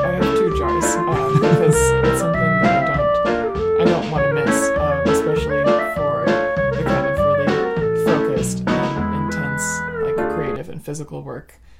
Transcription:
Already playing: upright bass C#2
0.04 clarinet C#5
0.18 upright piano A3 C#4 E4, clarinet A4, snare
0.32 clarinet A4
0.48 upright bass D2, clarinet G4, kick
0.63 clarinet F4
0.67 snare
0.80 upright piano A3 D4 F4, clarinet E4, snare
0.96 clarinet F4
1.12 upright bass A1, clarinet G4, kick
1.28 snare
1.41 upright piano A3 D4 F4, clarinet A4, snare
1.73 upright bass C2, clarinet A#4, kick
2.02 upright piano G3 C4 E4, clarinet A#4, snare
2.20 clarinet D5
2.34 upright bass B1, clarinet E5, kick
2.63 upright piano G3 C4 E4, clarinet F5, snare
2.81 clarinet E5
2.94 upright bass A#1, clarinet D5, kick
3.24 upright piano A#3 D4 F4, clarinet A#4, snare
3.43 clarinet A4
3.48 clarinet G4
3.54 upright bass F2, kick, snare
3.59 clarinet A4
3.85 upright piano A#3 D4 F4, snare
4.01 snare
4.16 upright bass A1, clarinet C#5, kick
4.32 clarinet A#4
4.45 upright piano A3 C#4 E4, clarinet C#5, snare
4.61 clarinet C#5
4.76 upright bass E2, clarinet D5, kick
4.92 clarinet C#5
5.05 upright piano A3 C#4 E4, clarinet A4, snare
5.22 clarinet A4
5.27 clarinet A4 A#4
5.35 upright bass D2, clarinet A#4, kick
5.50 clarinet C#5
5.64 upright piano A3 D4 F4, clarinet D5, snare
5.79 clarinet E5
5.96 upright bass A1, clarinet D5, kick
6.24 upright piano A3 D4 F4, clarinet C#5, snare
6.56 upright bass C2, clarinet C#5, kick
6.71 clarinet A#4, snare
6.75 clarinet C#5
6.81 clarinet A#4
6.86 upright piano G3 C4 E4, clarinet C#5, snare
7.03 clarinet C#5
7.17 upright bass G2, clarinet D5, kick
7.35 clarinet C#5
7.47 upright piano G3 C4 F#4, clarinet A4, snare
7.65 clarinet A#4
7.76 upright bass A1, kick
7.81 clarinet A4
8.06 upright piano A3 C#4 E4, snare
8.36 upright bass B1, kick, snare
8.67 upright piano F#3 B3 D#4, clarinet E4, snare
8.82 snare
8.96 upright bass E2, upright piano G#3 B3 E4
9.00 clarinet E4
9.29 clarinet B4
9.88 clarinet A4
10.16 upright bass D2, upright piano A3 D4 F4, clarinet G#4

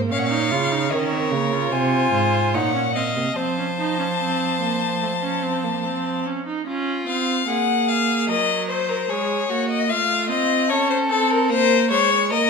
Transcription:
Already playing: cello G#2, viola A#3
0.10 cello A#2, viola C#4, violin C#5 F5
0.19 violin F#5
0.26 violin F5
0.31 viola D#4
0.51 cello C#3, viola F4
0.72 viola D#4
0.91 cello D#3, viola C#4, violin A#4 C#5
0.99 violin D#5
1.07 violin C#5
1.12 viola C4
1.32 cello C#3, viola A#3
1.52 viola F4
1.72 cello C3, violin C5 G#5
2.13 cello G#2
2.54 cello A#2, viola D#4, violin C#5 F#5
2.75 viola C#4
2.95 viola C4, violin D#5 F5
3.16 cello C3, viola A#3
3.36 cello F3, viola C4, violin C5 A5
3.58 viola C#4
3.78 viola D#4
3.99 viola C#4
4.19 viola C4
4.61 viola A#3
5.02 viola A3
5.23 viola C#4
5.43 viola C4
5.64 viola A#3
5.85 viola C4
6.26 viola C#4
6.47 viola D#4
6.67 viola C#4, violin F4
7.07 viola C4, violin F5
7.47 viola A#3, violin G#4 F#5
7.88 violin F5
8.28 viola F#3, violin A#4 D#5
8.69 violin C5
8.89 violin A#4
9.09 viola G#3, violin G#4 C#5
9.50 viola A#3, violin F#4
9.69 violin D#5
9.89 viola A3, violin F4 F5
10.29 viola C4, violin D#5
10.69 viola C#4, violin A4 C#5
10.90 violin C5
11.09 viola C4, violin A4
11.30 violin A#4
11.50 viola A#3, violin A#4 C5
11.90 viola G#3, violin C5 C#5
12.11 violin C#5
12.31 viola A#3, violin A#4 D#5

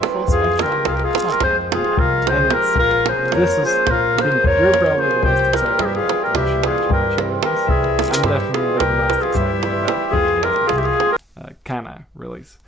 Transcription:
0.03 hammered dulcimer E3 G3 C4 E4, davul high
0.28 upright bass F2, accordion F4, clarinet G#4, davul low
0.44 davul high
0.59 hammered dulcimer F3 G#3 C4 F4, accordion G4, clarinet A#4, davul high
0.72 davul high
0.85 upright bass C2, accordion F4, clarinet G#4, davul high
0.93 accordion G4, clarinet A#4
1.00 clarinet G#4, davul high
1.04 accordion F4
1.14 hammered dulcimer F3 G#3 C4 F4, davul high
1.30 accordion G4, clarinet A#4
1.40 upright bass F2, accordion G#4, clarinet C5, davul high, davul low
1.71 hammered dulcimer F3 G#3 C4 F4, accordion F4, clarinet G#4, davul high
1.84 davul high
1.97 upright bass C2, accordion F4, clarinet A#4, davul low
2.25 hammered dulcimer F3 G#3 C4 F4, clarinet C5, davul high
2.30 accordion G#4
2.49 hammered dulcimer F3 G#3 C4 F4, clarinet A#4, davul high
2.54 accordion G4
2.75 upright bass A#1, accordion F4, clarinet A#4, davul low
2.91 davul high
3.05 hammered dulcimer F3 A#3 C#4 F4, clarinet C5, davul high
3.09 accordion G#4
3.31 upright bass F2, accordion A#4, clarinet C#5, davul high
3.47 davul high
3.60 hammered dulcimer F3 A#3 C#4 F4
3.65 accordion G#4, clarinet C5
3.87 upright bass A#1, clarinet A#4, davul high, davul low
3.92 accordion F4
4.17 hammered dulcimer F3 A#3 C#4 F4, clarinet C5, davul high
4.23 accordion G#4
4.32 davul high
4.44 upright bass F2, clarinet C#5, davul low
4.48 accordion A#4
4.71 hammered dulcimer F3 A#3 C#4 F4, davul high
4.86 davul high
4.97 hammered dulcimer F3 A#3 C#4 F4, clarinet C5
5.01 accordion G#4
5.11 davul high
5.22 upright bass C2, accordion G4, clarinet C5, davul low
5.39 davul high
5.52 hammered dulcimer E3 G3 C4 E4, accordion G4, clarinet A#4, davul high
5.66 davul high
5.78 upright bass G2, accordion E4, clarinet G#4, davul high
5.86 accordion E4, clarinet G4
5.95 accordion F4, clarinet G#4, davul high
6.07 hammered dulcimer E3 G3 C4 E4, davul high
6.22 accordion G4, clarinet A#4
6.33 upright bass C2, accordion E4, clarinet G4, davul high, davul low
6.63 hammered dulcimer E3 G3 C4 E4, accordion F4, clarinet G#4, davul high
6.78 davul high
6.89 upright bass G2, accordion G4, clarinet A#4, davul low
7.17 hammered dulcimer E3 G3 C4 E4, davul high
7.42 hammered dulcimer E3 G3 C4 E4, accordion G4, clarinet A#4, davul high
7.66 upright bass C2, accordion E4, clarinet G#4, davul low
7.84 davul high
7.98 hammered dulcimer E3 G3 C4 E4, davul high
8.10 accordion G4, clarinet A#4, davul high
8.23 upright bass G2, accordion E4, clarinet G4, davul high
8.40 davul high
8.53 hammered dulcimer E3 G3 C4 E4, accordion F4, clarinet G#4, davul high
8.78 upright bass C2, accordion G4, clarinet A#4, davul high, davul low
9.10 hammered dulcimer E3 G3 C4 E4, davul high
9.21 accordion F4, clarinet G#4, davul high
9.35 upright bass G2, accordion E4, clarinet G4, davul low
9.63 hammered dulcimer E3 G3 C4 E4, davul high
9.87 hammered dulcimer E3 G3 C4 E4, davul high
10.12 upright bass F2, accordion F4, clarinet G#4, davul low
10.28 davul high
10.41 hammered dulcimer F3 G#3 C4 F4, accordion G4, clarinet A#4, davul high
10.56 davul high
10.66 upright bass C2, accordion F4, clarinet G#4, davul high
10.76 accordion E4, clarinet G4
10.83 accordion F4, clarinet G#4, davul high
10.99 hammered dulcimer F3 G#3 C4 F4, davul high
11.10 accordion G4, clarinet A#4

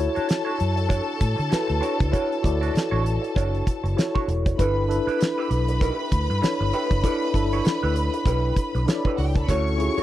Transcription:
Already playing: tine electric piano E4 F#4, string section A4 A5
0.00 tine electric piano A4 C#5
0.15 clean electric guitar D4 F#4 C#5, muted fingered electric bass stroke, closed hi-hat
0.27 muted clean electric guitar stroke, snare, closed hi-hat
0.45 clean electric guitar D4 F#4 C#5
0.58 fingered electric bass F#2, muted clean electric guitar stroke, closed hi-hat
0.76 muted clean electric guitar stroke, closed hi-hat
0.88 clean electric guitar D4 F#4 C#5, kick, closed hi-hat
1.19 fingered electric bass A2, muted clean electric guitar stroke, kick, closed hi-hat
1.37 fingered electric bass D3, muted clean electric guitar stroke, closed hi-hat
1.50 tine electric piano E4 F#4 A4 B4, muted clean electric guitar stroke, muted fingered electric bass stroke, snare, closed hi-hat
1.67 fingered electric bass D2, muted clean electric guitar stroke, closed hi-hat
1.81 clean electric guitar D4 F#4 C#5, closed hi-hat
1.98 fingered electric bass C#2, muted clean electric guitar stroke, kick, closed hi-hat
2.11 clean electric guitar D4 F#4 C#5, tine electric piano E4 F#4 A4 C#5, kick, closed hi-hat
2.32 closed hi-hat
2.42 fingered electric bass D2, tine electric piano E4 F#4 A4 D5, muted clean electric guitar stroke, kick, closed hi-hat
2.61 clean electric guitar D4 F#4 D5, closed hi-hat
2.74 muted clean electric guitar stroke, muted fingered electric bass stroke, snare, closed hi-hat
2.91 fingered electric bass A1, clean electric guitar D4 F#4 C#5
3.04 muted clean electric guitar stroke, closed hi-hat
3.22 muted clean electric guitar stroke, closed hi-hat
3.36 fingered electric bass F#1, clean electric guitar D4 F#4 C#5, kick, closed hi-hat
3.55 closed hi-hat
3.66 muted clean electric guitar stroke, kick, closed hi-hat
3.84 fingered electric bass F#1, muted clean electric guitar stroke, closed hi-hat
3.96 tine electric piano E4 F#4 A4 C#5, muted clean electric guitar stroke, snare, closed hi-hat
4.15 clean electric guitar D4 F#4 C#5, kick
4.28 fingered electric bass E1, muted clean electric guitar stroke, closed hi-hat
4.46 muted clean electric guitar stroke, kick, closed hi-hat
4.57 fingered electric bass G1, tine electric piano D4 E4 A4 B4, clean electric guitar E4 G4 B4, string section B4 B5, kick, closed hi-hat
4.88 tine electric piano D4 E4 A4 B4, muted clean electric guitar stroke, closed hi-hat
5.07 clean electric guitar E4 G4 B4, muted fingered electric bass stroke, closed hi-hat
5.19 muted clean electric guitar stroke, snare, closed hi-hat
5.38 clean electric guitar E4 G4 B4
5.50 fingered electric bass B1, muted clean electric guitar stroke, closed hi-hat
5.68 muted clean electric guitar stroke, closed hi-hat
5.81 clean electric guitar D#4 F#4 A#4, kick, closed hi-hat
5.93 clean electric guitar E4 G4 B4
6.12 fingered electric bass D2, muted clean electric guitar stroke, kick, closed hi-hat
6.30 fingered electric bass G2, muted clean electric guitar stroke, closed hi-hat
6.42 tine electric piano D4 E4 A4 C#5, muted clean electric guitar stroke, muted fingered electric bass stroke, snare, closed hi-hat
6.60 fingered electric bass G1, muted clean electric guitar stroke
6.73 clean electric guitar E4 G4 B4, closed hi-hat
6.91 fingered electric bass F#1, muted clean electric guitar stroke, kick, closed hi-hat
7.02 tine electric piano D4 E4 A4 D5, clean electric guitar E4 G4 B4, kick, closed hi-hat
7.22 closed hi-hat
7.34 fingered electric bass G1, tine electric piano D4 E4 A4 B4, muted clean electric guitar stroke, kick, closed hi-hat
7.53 clean electric guitar E4 G4 C#5, closed hi-hat
7.65 muted clean electric guitar stroke, muted fingered electric bass stroke, snare, closed hi-hat
7.83 fingered electric bass D2, clean electric guitar E4 G4 B4
7.96 muted clean electric guitar stroke, closed hi-hat
8.14 muted clean electric guitar stroke, closed hi-hat
8.26 fingered electric bass B1, clean electric guitar E4 G4 B4, kick, closed hi-hat
8.56 kick, closed hi-hat
8.75 fingered electric bass B1, muted clean electric guitar stroke, closed hi-hat
8.86 tine electric piano D4 E4 A4 C#5, muted clean electric guitar stroke, snare, closed hi-hat
8.95 tine electric piano D5
9.05 clean electric guitar E4 G4 B4, kick
9.17 fingered electric bass C#2, string section F#4 F#5, muted clean electric guitar stroke, open hi-hat
9.27 string section G4 G5
9.35 string section A4 A5, muted clean electric guitar stroke, kick, closed hi-hat
9.41 string section B4 B5
9.47 fingered electric bass D2, tine electric piano C#4 E4 F#4 A4, clean electric guitar F#4 A4 C#5, string section C#5 C#6, kick, closed hi-hat
9.67 closed hi-hat
9.77 tine electric piano C#4 E4 F4 G#4, muted clean electric guitar stroke, closed hi-hat
9.85 tine electric piano F#4
9.98 clean electric guitar F#4 A4 C#5, muted fingered electric bass stroke, closed hi-hat

